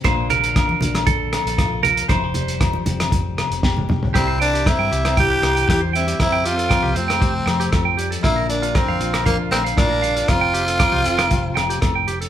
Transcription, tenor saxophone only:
X:1
M:4/4
L:1/8
Q:1/4=117
K:F
V:1 name="Tenor saxophone"
z8 | z8 | C D E2 G2 G E | E F2 C4 z |
E D C2 B, C D2 | F6 z2 |]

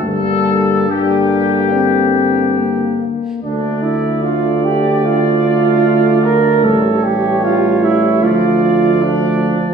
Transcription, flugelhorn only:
X:1
M:4/4
L:1/8
Q:1/4=75
K:Gm
V:1 name="Flugelhorn"
B,2 B,4- B, z | [K:Dm] D E F G F3 B | A G F E F2 D2 |]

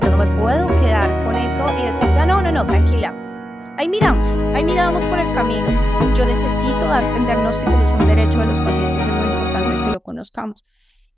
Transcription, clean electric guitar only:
X:1
M:6/8
L:1/8
Q:3/8=60
K:G#m
V:1 name="Clean electric guitar"
[D,F,CDA]2 [F,CDA] [D,F,CDA]2 [CDA] | [D,F,CDA]2 [F,CDA] z3 | [G,,D,G,B,DG]2 [G,B,DG] [G,,D,G,B,DG]2 [G,B,DG] | [G,,D,G,B,DG]2 [G,B,DG] [G,,D,G,B,DG]2 [G,B,DG] |
[D,F,CDA]2 [F,CDA] [D,F,CDA]2 [CDA] |]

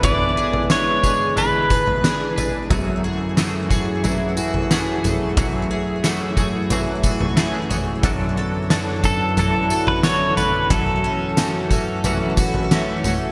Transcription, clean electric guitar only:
X:1
M:4/4
L:1/8
Q:1/4=90
K:F#m
V:1 name="Clean electric guitar"
[E,DGB] [DGB] [E,DGB] [DGB] [E,DGB] [DGB] [E,DGB] [DGB] | [F,,E,F,A,FG] [E,A,FG] [E,A,FG] [E,A,FG] [F,,E,F,A,FG] [E,A,FG] [E,A,FG] [E,A,FG] | [F,,E,F,A,FG] [E,A,FG] [E,A,FG] [E,A,FG] [F,,E,F,A,FG] [E,A,FG] [E,A,FG] [E,A,FG] | [F,,E,F,DFA] [E,DFA] [E,DFA] [E,DFA] [F,,E,F,DFA] [E,DFA] [E,DFA] [E,DFA] |
[F,,E,F,A,CF] [E,A,CF] [E,A,CF] [E,A,CF] [F,,E,F,A,CF] [E,A,CF] [E,A,CF] [E,A,CF] |]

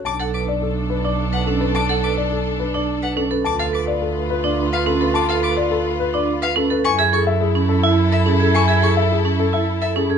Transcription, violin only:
X:1
M:3/4
L:1/16
Q:1/4=106
K:Bdor
V:1 name="Violin"
d' f d' z6 f z2 | d' f d' z6 f z2 | d' =f d' z6 f z2 | d' =f d' z6 f z2 |
c' e c' z6 e z2 | c' e c' z6 e z2 |]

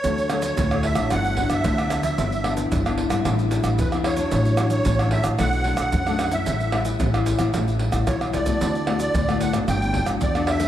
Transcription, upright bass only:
X:1
M:4/4
L:1/16
Q:1/4=112
K:D
V:1 name="Upright bass" clef=bass
D,,4 D,,3 A,,, G,,,3 G,,, D,,4 | G,,,4 G,,,3 ^G,,, A,,,3 A,,, E,,4 | A,,,4 A,,,3 A,,, B,,,3 B,,, F,,4 | A,,,4 A,,,3 A,,, A,,,3 A,,, B,,,2 C,,2 |
D,,4 D,,3 ^G,,, =G,,,3 G,,, E,,4 |]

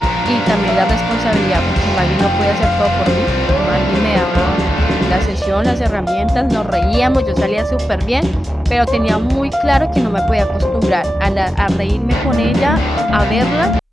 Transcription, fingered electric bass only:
X:1
M:4/4
L:1/16
Q:1/4=139
K:Dm
V:1 name="Fingered electric bass" clef=bass
B,,,2 G,,2 B,,,4 B,,,2 B,,,2 G,,,2 F,,,2 | F,,,2 D,,2 F,,,4 F,,,2 F,,,2 F,,,2 C,,2 | D,,,2 C,,2 D,,,4 D,,,2 D,,,2 D,,,2 C,,2 | D,,, D,,, D,,, D,,, F,,, D,,, D,,,2 z D,,, C,, D,,, B,,,2 D,,, D,,, |
D,,, E,,, D,,, D,,, D,,, z D,,, D,,,2 D,,, G,,, D,,, D,,, F,,, D,,,2 | D,,, D,,, D,,, D,,, F,,, D,,, D,,,2 z D,,, C,, D,,, B,,,2 D,,, D,,, | D,,, E,,, D,,, D,,, D,,, z D,,, D,,, G,,, D,,, F,,, D,,, F,,,2 C,,2 | D,,, D,,, D,,, D,,, F,,, D,,, D,,,2 z D,,, C,, D,,, B,,,2 D,,, D,,, |]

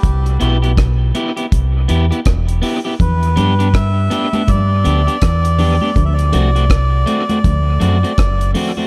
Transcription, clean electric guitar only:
X:1
M:4/4
L:1/16
Q:"Swing 16ths" 1/4=81
K:Em
V:1 name="Clean electric guitar"
z2 [B,EG] [B,EG] z2 [B,EG] [B,EG] z2 [B,EG] [B,EG] z2 [B,EG] [B,EG] | z2 [B,DG] [B,DG] z2 [B,DG] [B,DG] z2 [B,DG] [B,DG] z2 [B,DG] [B,DG] | z2 [A,CF] [A,CF] z2 [A,CF] [A,CF] z2 [A,CF] [A,CF] z2 [A,CF] [A,CF] |]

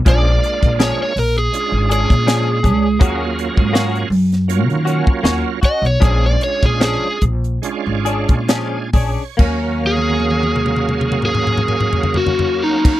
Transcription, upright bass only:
X:1
M:4/4
L:1/16
Q:"Swing 16ths" 1/4=76
K:Ebm
V:1 name="Upright bass" clef=bass
B,,,2 z B,,,2 z B,,,2 z A,,,2 B,,3 ^C,,2 | E,,3 A,,3 G,,3 E,2 z E,, z2 C,, | B,,,2 z B,,,2 z B,,,2 z A,,,2 B,,3 B,,, z | E,,16 |]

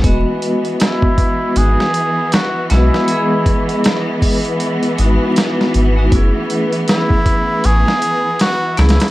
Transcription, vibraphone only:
X:1
M:4/4
L:1/16
Q:"Swing 16ths" 1/4=79
K:E
V:1 name="Vibraphone"
[G,B,Fd]8 [G,B,DF] z4 z [G,B,Fd]2 | [G,B,Gd]8- [G,B,Gd]2 [G,B,DF]4- [G,B,DF] [G,B,DF] | [A,CEG]8 [A,CEG] z4 z [A,CEG]2 |]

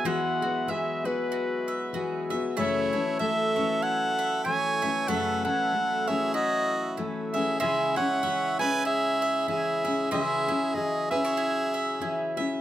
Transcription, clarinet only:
X:1
M:4/4
L:1/8
Q:"Swing" 1/4=95
K:F#dor
V:1 name="Clarinet"
f2 e B4 z | c2 e2 f2 g2 | f f2 e d2 z e | e f2 g e2 e2 |
e2 d e4 z |]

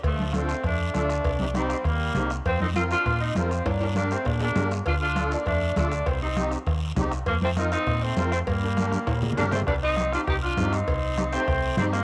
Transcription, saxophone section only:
X:1
M:4/4
L:1/8
Q:1/4=200
K:Cdor
V:1 name="Saxophone section"
[F,A,]2 [A,C]2 [A,D]2 [A,D]2- | [A,D]2 [G,C]2 [G,B,]3 z | [F,C] [CE] [CF] [DF]2 [CE] [F,C]2 | [B,D]2 [B,D] [A,C] [B,D] [B,D]2 z |
[DF] [DF]2 [B,D] [A,D]2 [A,D]2 | [G,C] [CE]2 z4 z | [F,B,] [A,C] [CE] [CE]2 [A,C]2 [A,C] | [G,B,]6 [B,D] [A,C] |
[G,D] [CE]2 [DF] [EG] [DF]2 [CE]- | [CE]3 [A,C]3 [G,C] [F,B,] |]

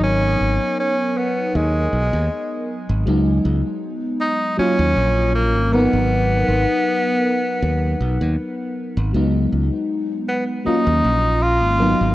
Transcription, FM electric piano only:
X:1
M:4/4
L:1/8
Q:"Swing 16ths" 1/4=79
K:G#dor
V:1 name="FM electric piano"
[F,B,DA]8 | [F,G,B,D]4 [F,A,CE]3 [F,B,DA]- | [F,B,DA]8 | [F,G,B,D]4 [F,A,CE]3 [F,B,DA] |]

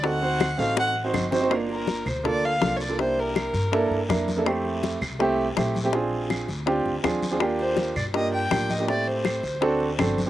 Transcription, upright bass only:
X:1
M:4/4
L:1/8
Q:1/4=163
K:Gm
V:1 name="Upright bass" clef=bass
D,,3 A,,,3 G,,,2- | G,,,3 D,,3 C,,2- | C,,3 G,,2 G,, F,,2- | F,,3 C,,3 B,,,2- |
B,,,3 D,,2 D,, E,,2- | E,,3 G,,3 A,,2- | A,,3 D,,3 G,,,2 |]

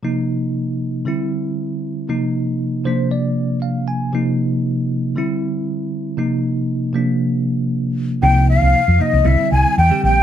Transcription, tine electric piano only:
X:1
M:4/4
L:1/16
Q:"Swing 16ths" 1/4=117
K:Cm
V:1 name="Tine electric piano"
z16 | z6 c2 d4 f2 a2 | z16 | z16 |
z16 |]
V:2 name="Tine electric piano" clef=bass
[C,F,B,E]8 [D,G,C=E]8 | [C,F,B,E]6 [C,F,B,D]8- [C,F,B,D]2 | [C,F,B,E]8 [D,G,C=E]8 | [C,F,B,E]6 [C,F,B,D]8- [C,F,B,D]2 |
[C,F,B,E]4 z2 [C,F,B,E]2 [D,G,C=E]4 z [D,G,CG]2 z |]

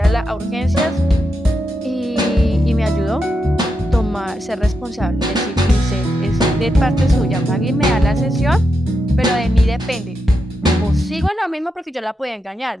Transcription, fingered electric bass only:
X:1
M:4/4
L:1/16
Q:"Swing 16ths" 1/4=85
K:Bmix
V:1 name="Fingered electric bass" clef=bass
A,,,2 z E,,, z E,,2 z6 D,, =D,,2- | =D,,2 z D,, z A,,,2 z4 z B,,, A,,, z F,,, | B,,,2 z G,,,3 z F,,, z4 B,,, A,,, z B,,, | E,,2 z C,, z B,,,2 z4 z E,, =D,, z E,, |]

